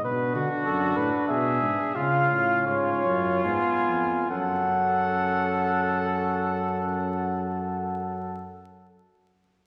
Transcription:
0.04 B2 D4 F#4 B4
0.35 D3 F#4
0.65 F#2 A4
0.96 A2 B4
1.28 B2 G#4 E5
1.61 G#2
1.95 C#3 C#4 F4 F5
2.31 A2
2.67 G#2 F4 C#5
3.05 F#2
3.44 G#2 B3 G#5
3.86 F2
4.30 F#2 C#4 A4 F#5

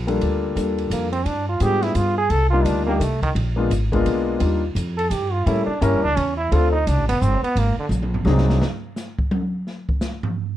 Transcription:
Already playing: A#1
0.07 G3 A#3 D4 F4 A4, ride
0.21 D2, kick, ride
0.55 D#2 G3 A#3 D4 F4 A4, kick, hi-hat pedal, ride
0.78 ride
0.90 F2 A#3, kick, hi-hat pedal, ride
1.12 C4, ride
1.25 G2 D4, kick, ride
1.49 F4
1.60 G#2 G3 B3 D4 F4 G4 G#4, kick, hi-hat pedal, ride
1.82 E4, snare, ride
1.95 G2 F4, kick, hi-hat pedal, ride
2.18 G#4
2.30 C2 A4, kick, ride
2.51 G3 A#3 D4 D#4 F4
2.65 D2 D4, kick, hi-hat pedal, ride
2.86 G3 A#3 D4 D#4 G4
3.00 C2 A3, kick, hi-hat pedal, ride
3.22 D#3, kick, ride
3.35 A#1, kick, ride
3.56 G#3 A#3 B3 D4 F4
3.70 G#1, kick, hi-hat pedal, ride
3.92 G#3 A#3 B3 D4 F4, kick, ride
4.05 B1, kick, ride
4.39 D#2 G3 A#3 D4 D#4 F4, kick, ride
4.75 F2, kick, hi-hat pedal, ride
4.97 A4, ride
5.10 G2 G4, kick, hi-hat pedal, ride
5.33 F4
5.46 A2 G3 A#3 C#4 E4 A4, kick, ride
5.66 D4, muted upright bass stroke
5.81 G2 G3 A#3 C#4 E4 A#4, kick, hi-hat pedal, ride
5.93 E2
6.02 C#2 D4
6.17 E2 C#4, kick, ride
6.37 E4
6.51 D2 A3 C4 D4 F4 A4, kick, ride
6.72 D#4
6.87 C2 D4, kick, hi-hat pedal, ride
6.97 A1
7.09 F1 B3, ride
7.22 G1 C4, kick, hi-hat pedal
7.42 B3, muted upright bass stroke, ride
7.56 G#1 A#3, kick, ride
7.80 D3
7.89 A#1, hi-hat pedal, high tom
8.03 high tom
8.14 floor tom
8.25 C2 F#3 C4 D4 D#4 G#4, snare
8.38 snare
8.50 snare
8.62 snare
8.96 snare, hi-hat pedal
9.19 kick
9.31 high tom
9.67 snare
9.89 kick
10.01 snare, hi-hat pedal
10.23 floor tom

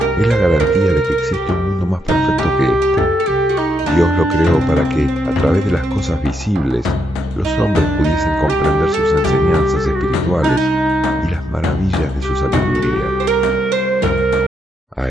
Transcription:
Already playing: C2
0.00 A#4, darbuka tek, frame drum
0.16 darbuka ka
0.31 C5
0.60 A#4, darbuka dum, frame drum
0.67 A#4
0.75 A#4
0.81 A#4
0.89 C2 A#4
0.97 A#4
1.04 A#4, darbuka ka
1.12 A#4
1.18 A#4
1.33 G4
1.49 darbuka tek, frame drum
1.65 darbuka ka
1.79 G2, darbuka ka
2.08 C2 D#4, frame drum, darbuka dum
2.38 G4, darbuka tek, frame drum
2.54 darbuka ka
2.82 G4
2.98 A4, frame drum, darbuka dum
3.20 A4
3.26 C2 G4
3.43 darbuka ka
3.49 F#4
3.57 D#4
3.79 D#4
3.86 D4, darbuka tek, frame drum
4.17 G2, darbuka ka
4.31 D4
4.44 C2 C4, darbuka dum, frame drum
4.54 C4
4.61 C4
4.69 C4
4.77 C4, darbuka tek, frame drum
4.85 C4
4.92 C4, darbuka ka
5.00 C4
5.07 C4, darbuka ka
5.16 C4
5.25 C4
5.32 C4
5.36 C4, frame drum, darbuka dum
5.47 C4
5.54 C4
5.61 C4
5.66 C2 C4, darbuka ka
5.77 C4
5.81 C4, darbuka ka
5.91 C4
5.98 C4
6.06 C4
6.26 darbuka tek, frame drum
6.40 darbuka ka
6.56 G2, darbuka tek
6.70 darbuka ka
6.85 C2, riq, frame drum, darbuka dum
7.16 riq, frame drum
7.31 riq
7.45 D#4
7.75 C2 D4, riq, darbuka dum, frame drum
8.04 D#4
8.49 G4, riq
8.64 riq, darbuka tek, frame drum
8.93 A4, riq
9.17 A4
9.24 C2 G4, riq, frame drum, darbuka dum
9.54 riq, darbuka tek, frame drum
9.70 riq
9.77 A4
9.86 G4
9.96 F#4
10.04 G4
10.14 C2, riq, frame drum, darbuka dum
10.43 C2 D#4
10.50 D4
10.57 D#4
10.90 riq
11.04 riq, darbuka tek, frame drum
11.34 riq, darbuka ka
11.64 C2, riq, darbuka dum, frame drum
11.93 riq, darbuka tek, frame drum
12.09 riq
12.22 G4
12.52 C2 F#4, riq, frame drum, darbuka dum
12.75 A4
12.82 F#4 G4
12.95 G4
13.20 C5
13.27 A#4, riq
13.43 riq, darbuka tek, frame drum
13.72 C5, riq, darbuka ka
14.02 C2 A#4, riq, darbuka dum, frame drum
14.18 riq
14.32 riq, darbuka tek, frame drum

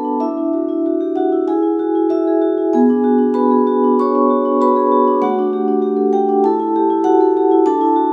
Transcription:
Already playing: D4 A4 B4 A5 B5
0.05 D4
0.20 D4 E4 E5
0.37 E4
0.53 F#4
0.69 E4
0.86 F#4
1.01 G4
1.16 F#4 F#5
1.32 E4
1.48 E4 G#4 G#5
1.63 E4
1.79 F#4
1.95 E4
2.09 E4 F#4 E5
2.27 G#4
2.42 F#4
2.58 E4
2.73 B3 G#4 G#5
2.90 D4
3.04 F#4
3.19 D4
3.34 F#4 B4 B5
3.51 G#4
3.67 F#4
3.84 D4
4.00 F#4 C#5 C#6
4.15 D4
4.30 F#4
4.45 D4
4.61 F#4 B4 B5
4.76 G#4
4.92 F#4
5.08 D4
5.22 A3 F#4 F#5
5.39 D4
5.53 G4
5.68 D4
5.82 G4
5.97 A4
6.13 G4 G5
6.29 D4
6.44 E4 A4 A5
6.60 E4
6.76 G4
6.90 E4
7.04 F#4 G4 F#5
7.21 A4
7.37 G4
7.51 E4
7.66 D4 A4 A5
7.81 E4
7.96 F#4

